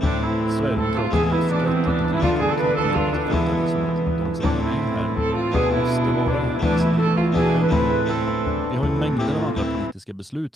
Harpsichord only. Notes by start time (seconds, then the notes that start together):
0.01 A2 A3 C4 E4
1.11 E3 G#3 B3 E4
2.20 D3 A3 D4 F4
3.30 E3 G#3 B3 E4
4.40 A2 A3 C4 E4
5.52 B2 B3 D4
6.59 E3 A3 B3 E4
7.32 B3 D4 E4
7.69 A2 A3 C4 E4
8.06 A3 C4 E4
8.83 A2
9.20 A3 C4 E4
9.56 A3 C4 E4